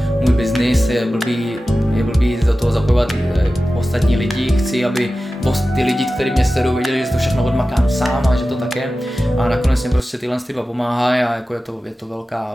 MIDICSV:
0, 0, Header, 1, 7, 480
1, 0, Start_track
1, 0, Tempo, 937500
1, 138, Time_signature, 4, 2, 24, 8
1, 5119, End_track
2, 0, Start_track
2, 0, Title_t, "Soft synth lead"
2, 0, Program_c, 0, 80
2, 0, Note_on_c, 0, 73, 107
2, 864, Note_off_c, 0, 73, 0
2, 2789, Note_on_c, 0, 78, 127
2, 3512, Note_on_c, 0, 76, 104
2, 3520, Note_off_c, 0, 78, 0
2, 3994, Note_on_c, 0, 74, 105
2, 4001, Note_off_c, 0, 76, 0
2, 4472, Note_on_c, 0, 71, 90
2, 4479, Note_off_c, 0, 74, 0
2, 5119, Note_off_c, 0, 71, 0
2, 5119, End_track
3, 0, Start_track
3, 0, Title_t, "FM electric piano"
3, 0, Program_c, 1, 5
3, 0, Control_c, 1, 64, 127
3, 134, Note_on_c, 1, 57, 71
3, 139, Note_on_c, 1, 64, 64
3, 143, Note_on_c, 1, 67, 60
3, 145, Control_c, 1, 64, 0
3, 147, Note_on_c, 1, 73, 76
3, 247, Control_c, 1, 64, 127
3, 362, Note_off_c, 1, 57, 0
3, 364, Note_off_c, 1, 64, 0
3, 366, Note_off_c, 1, 67, 0
3, 368, Note_off_c, 1, 73, 0
3, 375, Note_on_c, 1, 57, 72
3, 379, Note_on_c, 1, 64, 65
3, 384, Note_on_c, 1, 67, 64
3, 388, Note_on_c, 1, 71, 64
3, 421, Note_off_c, 1, 71, 0
3, 422, Note_on_c, 1, 73, 80
3, 828, Note_off_c, 1, 57, 0
3, 830, Note_off_c, 1, 64, 0
3, 833, Note_off_c, 1, 67, 0
3, 852, Note_off_c, 1, 73, 0
3, 854, Note_on_c, 1, 57, 85
3, 858, Note_on_c, 1, 64, 72
3, 863, Note_on_c, 1, 67, 73
3, 867, Note_on_c, 1, 73, 90
3, 1574, Note_on_c, 1, 53, 91
3, 1576, Note_off_c, 1, 57, 0
3, 1578, Note_off_c, 1, 64, 0
3, 1579, Note_on_c, 1, 65, 89
3, 1580, Note_off_c, 1, 67, 0
3, 1582, Note_off_c, 1, 73, 0
3, 1583, Note_on_c, 1, 68, 85
3, 1586, Control_c, 1, 64, 0
3, 1587, Note_on_c, 1, 75, 105
3, 1661, Control_c, 1, 64, 127
3, 2028, Note_off_c, 1, 53, 0
3, 2030, Note_off_c, 1, 65, 0
3, 2032, Note_off_c, 1, 68, 0
3, 2034, Note_off_c, 1, 75, 0
3, 2055, Note_on_c, 1, 55, 81
3, 2059, Note_on_c, 1, 64, 74
3, 2063, Note_on_c, 1, 66, 74
3, 2065, Control_c, 1, 64, 0
3, 2068, Note_on_c, 1, 74, 96
3, 2167, Control_c, 1, 64, 127
3, 2282, Note_off_c, 1, 55, 0
3, 2284, Note_off_c, 1, 64, 0
3, 2286, Note_off_c, 1, 66, 0
3, 2289, Note_off_c, 1, 74, 0
3, 2294, Note_on_c, 1, 55, 86
3, 2298, Note_on_c, 1, 64, 79
3, 2303, Note_on_c, 1, 66, 80
3, 2307, Note_on_c, 1, 74, 95
3, 2748, Note_off_c, 1, 55, 0
3, 2750, Note_off_c, 1, 64, 0
3, 2752, Note_off_c, 1, 66, 0
3, 2754, Note_off_c, 1, 74, 0
3, 2775, Note_on_c, 1, 55, 68
3, 2779, Note_on_c, 1, 64, 66
3, 2783, Note_on_c, 1, 66, 62
3, 2788, Note_on_c, 1, 74, 74
3, 3680, Note_off_c, 1, 55, 0
3, 3682, Note_off_c, 1, 64, 0
3, 3684, Note_off_c, 1, 66, 0
3, 3686, Note_off_c, 1, 74, 0
3, 3976, Note_on_c, 1, 47, 69
3, 3981, Note_on_c, 1, 59, 64
3, 3985, Control_c, 1, 64, 0
3, 3985, Note_on_c, 1, 69, 63
3, 3989, Note_on_c, 1, 74, 80
3, 4078, Control_c, 1, 64, 127
3, 4203, Note_off_c, 1, 47, 0
3, 4205, Note_off_c, 1, 59, 0
3, 4207, Note_off_c, 1, 69, 0
3, 4209, Note_off_c, 1, 74, 0
3, 4218, Note_on_c, 1, 47, 74
3, 4222, Note_on_c, 1, 59, 65
3, 4227, Note_on_c, 1, 69, 66
3, 4230, Note_on_c, 1, 74, 81
3, 4670, Note_off_c, 1, 47, 0
3, 4672, Note_off_c, 1, 59, 0
3, 4674, Note_off_c, 1, 69, 0
3, 4676, Note_off_c, 1, 74, 0
3, 4696, Note_on_c, 1, 47, 69
3, 4700, Note_on_c, 1, 59, 64
3, 4704, Note_on_c, 1, 69, 64
3, 4709, Note_on_c, 1, 73, 61
3, 4742, Note_off_c, 1, 73, 0
3, 4742, Note_on_c, 1, 74, 75
3, 5119, Note_off_c, 1, 47, 0
3, 5119, Note_off_c, 1, 59, 0
3, 5119, Note_off_c, 1, 69, 0
3, 5119, Note_off_c, 1, 74, 0
3, 5119, End_track
4, 0, Start_track
4, 0, Title_t, "Analog synth pad"
4, 0, Program_c, 2, 89
4, 0, Note_on_c, 2, 52, 72
4, 0, Note_on_c, 2, 59, 61
4, 0, Note_on_c, 2, 62, 62
4, 0, Note_on_c, 2, 67, 79
4, 118, Note_off_c, 2, 59, 0
4, 118, Note_off_c, 2, 62, 0
4, 141, Note_on_c, 2, 61, 62
4, 142, Note_on_c, 2, 57, 64
4, 1556, Note_off_c, 2, 52, 0
4, 1556, Note_off_c, 2, 67, 0
4, 1565, Note_off_c, 2, 57, 0
4, 1565, Note_off_c, 2, 61, 0
4, 1579, Note_on_c, 2, 51, 72
4, 1579, Note_on_c, 2, 65, 77
4, 1580, Note_on_c, 2, 56, 68
4, 1580, Note_on_c, 2, 60, 69
4, 2053, Note_off_c, 2, 65, 0
4, 2054, Note_off_c, 2, 51, 0
4, 2054, Note_off_c, 2, 56, 0
4, 2054, Note_off_c, 2, 60, 0
4, 2057, Note_on_c, 2, 50, 75
4, 2057, Note_on_c, 2, 55, 68
4, 2057, Note_on_c, 2, 59, 61
4, 2059, Note_on_c, 2, 64, 82
4, 3958, Note_off_c, 2, 55, 0
4, 3959, Note_off_c, 2, 64, 0
4, 3976, Note_on_c, 2, 66, 80
4, 3978, Note_on_c, 2, 57, 65
4, 5119, Note_off_c, 2, 50, 0
4, 5119, Note_off_c, 2, 57, 0
4, 5119, Note_off_c, 2, 59, 0
4, 5119, Note_off_c, 2, 66, 0
4, 5119, End_track
5, 0, Start_track
5, 0, Title_t, "Fingered electric bass"
5, 0, Program_c, 3, 33
5, 0, Note_on_c, 3, 31, 85
5, 139, Note_off_c, 3, 31, 0
5, 139, Note_on_c, 3, 33, 109
5, 431, Note_off_c, 3, 33, 0
5, 860, Note_on_c, 3, 31, 89
5, 1044, Note_off_c, 3, 31, 0
5, 1341, Note_on_c, 3, 31, 86
5, 1525, Note_off_c, 3, 31, 0
5, 1580, Note_on_c, 3, 29, 99
5, 1687, Note_off_c, 3, 29, 0
5, 1719, Note_on_c, 3, 29, 84
5, 1796, Note_off_c, 3, 29, 0
5, 1822, Note_on_c, 3, 29, 90
5, 2059, Note_off_c, 3, 29, 0
5, 2059, Note_on_c, 3, 31, 113
5, 2352, Note_off_c, 3, 31, 0
5, 2780, Note_on_c, 3, 30, 81
5, 2964, Note_off_c, 3, 30, 0
5, 3259, Note_on_c, 3, 28, 92
5, 3444, Note_off_c, 3, 28, 0
5, 3640, Note_on_c, 3, 28, 85
5, 3717, Note_off_c, 3, 28, 0
5, 3740, Note_on_c, 3, 33, 92
5, 3924, Note_off_c, 3, 33, 0
5, 3979, Note_on_c, 3, 35, 104
5, 4272, Note_off_c, 3, 35, 0
5, 4699, Note_on_c, 3, 33, 90
5, 4884, Note_off_c, 3, 33, 0
5, 5119, End_track
6, 0, Start_track
6, 0, Title_t, "Muted fingered electric bass strokes"
6, 1238, Note_on_c, 9, 29, 48
6, 1289, Note_off_c, 9, 29, 0
6, 3161, Note_on_c, 9, 29, 48
6, 3212, Note_off_c, 9, 29, 0
6, 5078, Note_on_c, 9, 29, 47
6, 5119, Note_off_c, 9, 29, 0
6, 5119, End_track
7, 0, Start_track
7, 0, Title_t, "Drums"
7, 136, Note_on_c, 9, 42, 61
7, 138, Note_on_c, 9, 36, 102
7, 187, Note_off_c, 9, 42, 0
7, 189, Note_off_c, 9, 36, 0
7, 283, Note_on_c, 9, 26, 68
7, 334, Note_off_c, 9, 26, 0
7, 378, Note_on_c, 9, 36, 95
7, 380, Note_on_c, 9, 42, 60
7, 429, Note_off_c, 9, 36, 0
7, 431, Note_off_c, 9, 42, 0
7, 618, Note_on_c, 9, 42, 64
7, 625, Note_on_c, 9, 26, 108
7, 669, Note_off_c, 9, 42, 0
7, 676, Note_off_c, 9, 26, 0
7, 860, Note_on_c, 9, 42, 58
7, 911, Note_off_c, 9, 42, 0
7, 1097, Note_on_c, 9, 42, 67
7, 1098, Note_on_c, 9, 36, 97
7, 1149, Note_off_c, 9, 42, 0
7, 1150, Note_off_c, 9, 36, 0
7, 1238, Note_on_c, 9, 36, 94
7, 1289, Note_off_c, 9, 36, 0
7, 1341, Note_on_c, 9, 42, 68
7, 1392, Note_off_c, 9, 42, 0
7, 1478, Note_on_c, 9, 36, 87
7, 1529, Note_off_c, 9, 36, 0
7, 1584, Note_on_c, 9, 42, 57
7, 1588, Note_on_c, 9, 26, 115
7, 1635, Note_off_c, 9, 42, 0
7, 1639, Note_off_c, 9, 26, 0
7, 1718, Note_on_c, 9, 36, 92
7, 1769, Note_off_c, 9, 36, 0
7, 1820, Note_on_c, 9, 42, 55
7, 1871, Note_off_c, 9, 42, 0
7, 2057, Note_on_c, 9, 42, 57
7, 2058, Note_on_c, 9, 36, 96
7, 2108, Note_off_c, 9, 42, 0
7, 2109, Note_off_c, 9, 36, 0
7, 2204, Note_on_c, 9, 26, 68
7, 2256, Note_off_c, 9, 26, 0
7, 2298, Note_on_c, 9, 36, 93
7, 2299, Note_on_c, 9, 42, 65
7, 2349, Note_off_c, 9, 36, 0
7, 2351, Note_off_c, 9, 42, 0
7, 2538, Note_on_c, 9, 42, 62
7, 2545, Note_on_c, 9, 26, 107
7, 2589, Note_off_c, 9, 42, 0
7, 2596, Note_off_c, 9, 26, 0
7, 2780, Note_on_c, 9, 42, 54
7, 2831, Note_off_c, 9, 42, 0
7, 3017, Note_on_c, 9, 42, 69
7, 3068, Note_off_c, 9, 42, 0
7, 3258, Note_on_c, 9, 36, 86
7, 3260, Note_on_c, 9, 42, 68
7, 3309, Note_off_c, 9, 36, 0
7, 3311, Note_off_c, 9, 42, 0
7, 3503, Note_on_c, 9, 42, 57
7, 3507, Note_on_c, 9, 26, 110
7, 3554, Note_off_c, 9, 42, 0
7, 3558, Note_off_c, 9, 26, 0
7, 3739, Note_on_c, 9, 42, 55
7, 3790, Note_off_c, 9, 42, 0
7, 3977, Note_on_c, 9, 42, 62
7, 3978, Note_on_c, 9, 36, 101
7, 4028, Note_off_c, 9, 42, 0
7, 4029, Note_off_c, 9, 36, 0
7, 4125, Note_on_c, 9, 26, 65
7, 4176, Note_off_c, 9, 26, 0
7, 4218, Note_on_c, 9, 36, 91
7, 4221, Note_on_c, 9, 42, 65
7, 4269, Note_off_c, 9, 36, 0
7, 4272, Note_off_c, 9, 42, 0
7, 4459, Note_on_c, 9, 42, 66
7, 4466, Note_on_c, 9, 26, 107
7, 4510, Note_off_c, 9, 42, 0
7, 4517, Note_off_c, 9, 26, 0
7, 4700, Note_on_c, 9, 42, 57
7, 4751, Note_off_c, 9, 42, 0
7, 4936, Note_on_c, 9, 42, 69
7, 4938, Note_on_c, 9, 36, 99
7, 4988, Note_off_c, 9, 42, 0
7, 4989, Note_off_c, 9, 36, 0
7, 5077, Note_on_c, 9, 36, 84
7, 5119, Note_off_c, 9, 36, 0
7, 5119, End_track
0, 0, End_of_file